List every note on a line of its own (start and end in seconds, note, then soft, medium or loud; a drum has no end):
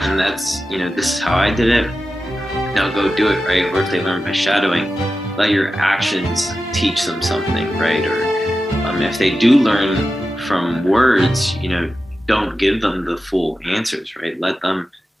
0.00 0.11 D2 medium
0.00 0.98 F3 medium
0.00 1.02 A3 medium
0.00 0.74 D4 medium
0.00 0.78 D4 medium
0.00 0.84 D4 medium
0.00 0.84 F4 medium
0.00 0.26 F5 medium
0.00 1.02 A5 medium
0.00 swell medium
0.53 0.61 D2 medium
0.53 0.61 F5 medium
1.01 1.10 D2 medium
1.01 1.25 D4 medium
1.01 1.26 D5 medium
1.01 1.11 F5 medium
1.26 1.36 C2 medium
1.26 6.18 G3 medium
1.26 1.50 C4 medium
1.26 3.71 C4 medium
1.26 2.24 D#4 loud
1.26 2.27 D#4 medium
1.26 1.50 C5 medium
1.26 2.25 D#5 medium
1.26 1.50 G5 medium
1.26 impact medium
1.52 1.60 C2 medium
1.52 1.60 C4 medium
1.52 1.60 G4 medium
1.52 1.60 D#5 medium
1.76 1.85 C2 medium
1.76 1.84 C4 medium
1.76 1.84 D#4 medium
1.76 1.85 C5 medium
2.25 2.35 C2 medium
2.25 2.34 C4 medium
2.25 2.75 G4 medium
2.25 2.76 G4 loud
2.25 2.34 C5 medium
2.25 2.33 G5 medium
2.25 2.76 G5 medium
2.50 2.59 C2 loud
2.50 2.74 C4 medium
2.50 2.74 C5 medium
2.50 2.73 G5 medium
2.75 2.84 C2 medium
2.75 2.84 C4 medium
2.75 2.84 G4 medium
2.75 3.75 A4 loud
2.75 2.83 D#5 medium
2.75 3.75 A5 loud
3.00 3.09 C2 medium
3.00 3.08 C4 medium
3.00 3.08 D#4 medium
3.00 3.08 C5 medium
3.25 3.33 C2 medium
3.25 3.33 C4 medium
3.25 3.33 G4 medium
3.25 3.34 D#5 medium
3.49 3.58 C2 medium
3.49 3.57 C4 medium
3.49 3.57 C5 medium
3.49 3.57 G5 medium
3.74 3.83 G2 medium
3.74 6.19 B3 medium
3.74 3.98 D4 loud
3.74 4.24 G4 medium
3.74 3.97 B4 medium
3.74 4.24 G5 loud
3.74 3.98 G5 loud
3.99 4.07 G2 medium
3.99 4.07 D4 medium
3.99 4.07 G4 medium
3.99 4.08 D5 medium
4.24 4.32 G2 medium
4.24 5.70 D4 medium
4.24 4.33 D4 medium
4.24 5.74 D4 loud
4.24 4.33 B4 medium
4.24 5.73 D5 loud
4.74 4.82 G2 medium
4.74 4.82 D4 medium
4.74 4.82 B4 medium
4.74 4.82 G5 medium
4.98 5.06 G2 loud
4.98 5.22 D4 medium
4.98 5.22 B4 loud
4.98 5.22 G5 loud
5.23 5.31 G2 medium
5.23 5.32 D4 medium
5.23 5.32 G4 medium
5.23 5.32 D5 medium
5.48 5.57 G2 medium
5.48 5.57 D4 medium
5.48 5.56 B4 medium
5.72 5.81 G2 medium
5.72 5.80 D4 medium
5.72 5.81 G4 medium
5.72 5.82 D5 medium
5.98 6.06 G2 medium
5.98 6.06 D4 medium
5.98 6.21 D#4 loud
5.98 6.22 D#4 medium
5.98 6.06 B4 medium
5.98 6.22 D#5 loud
5.98 6.07 G5 medium
6.23 6.31 F2 loud
6.23 10.90 F3 loud
6.23 6.46 A3 medium
6.23 10.90 A3 medium
6.23 7.21 F4 loud
6.23 7.23 F4 loud
6.23 6.46 A4 loud
6.23 7.23 F5 loud
6.23 6.47 A5 medium
6.47 6.57 F2 medium
6.47 6.55 A3 medium
6.47 6.55 F4 medium
6.47 6.56 F5 medium
6.73 6.81 F2 medium
6.73 6.81 A3 medium
6.73 6.81 C4 medium
6.73 6.81 C5 medium
7.22 7.30 F2 medium
7.22 7.31 A3 medium
7.22 7.71 G4 loud
7.22 7.72 G4 loud
7.22 7.31 A4 medium
7.22 7.71 G5 loud
7.22 7.31 A5 medium
7.47 7.55 F2 loud
7.47 7.70 A3 loud
7.47 7.70 A4 loud
7.47 7.70 A5 medium
7.71 7.80 F2 medium
7.71 7.80 A3 medium
7.71 7.81 F4 medium
7.71 8.71 A4 loud
7.71 7.81 F5 medium
7.71 8.69 A5 loud
7.97 8.05 F2 medium
7.97 8.06 A3 medium
7.97 8.06 C4 medium
7.97 8.06 C5 medium
8.21 8.30 F2 medium
8.21 8.30 A3 medium
8.21 8.30 F4 medium
8.21 8.29 F5 medium
8.46 8.54 F2 medium
8.46 8.55 A3 medium
8.46 8.55 A4 medium
8.46 8.54 A5 medium
8.70 8.79 D2 loud
8.70 8.94 A3 loud
8.70 9.20 F4 loud
8.70 8.94 A4 loud
8.70 8.94 F5 loud
8.70 9.20 F5 loud
8.96 9.04 D2 medium
8.96 9.04 A3 medium
8.96 9.04 F4 medium
8.96 9.04 D5 medium
9.20 9.29 D2 medium
9.20 9.30 A3 medium
9.20 10.66 D4 loud
9.20 9.30 D4 medium
9.20 9.29 A4 medium
9.20 10.69 D5 loud
9.71 9.79 D2 medium
9.71 9.79 A3 medium
9.71 9.79 A4 medium
9.71 9.79 F5 medium
9.95 10.03 D2 loud
9.95 10.18 A3 loud
9.95 10.18 A4 loud
9.95 10.18 F5 medium
10.20 10.28 D2 medium
10.20 10.28 A3 medium
10.20 10.28 F4 medium
10.20 10.29 D5 medium
10.44 10.52 D2 medium
10.44 10.53 A3 medium
10.44 10.53 D4 medium
10.44 10.54 A4 medium
10.70 10.78 D2 medium
10.70 10.78 A3 medium
10.70 10.78 F4 medium
10.70 10.79 D5 medium
10.94 11.03 D2 medium
10.94 11.02 A3 medium
10.94 11.03 A4 medium
10.94 11.03 F5 medium
11.18 11.47 C2 loud
11.18 11.39 D#3 loud
11.18 11.39 G3 loud
11.18 11.40 G3 medium
11.18 11.46 D#4 loud
11.18 11.46 G4 medium
11.18 11.46 C5 medium
11.18 11.47 D#5 loud
11.18 11.47 G5 medium
11.18 sub drop medium